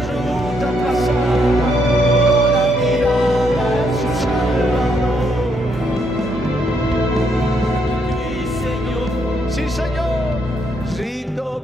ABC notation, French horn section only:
X:1
M:5/4
L:1/8
Q:1/4=109
K:Bphr
V:1 name="French horn section"
F6 d4 | B3 A G2 F4 | z E2 D E2 F4 | E8- E z |]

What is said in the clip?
ruta trazada con la mirada en su Salvador. Señor, Sí, Señor, rindo